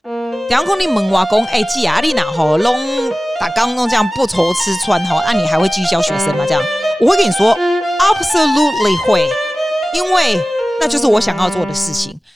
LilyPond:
\new Staff \with { instrumentName = "Violin" } { \time 3/4 \key bes \major \tempo 4 = 120 bes8 c''8 d''8 ees''8 f''8 g''8 | f''8 d''8 c''8 bes'8 d''8 c''16 bes'16 | ees''8 f''8 g''8 a''8 bes''8 c'''8 | bes''8 g''8 f''8 ees''8 g''8 f''16 ees''16 |
\key g \minor g8 c''8 d''8 ees''8 f''8 g''8 | f'8 f''8 g''8 a''8 bes''8 c'''8 | c''8 d''8 ees''8 f''16 ees''16 d''8 c''8 | bes'8 bes8 g4. r8 | }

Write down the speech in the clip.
然后你问我讲，哎，季亚丽娜吼，拢打刚弄这样不愁吃穿吼，那你还会继续教学生吗？这样我会跟你说，absolutely 会，因为。那就是我想要做的事情，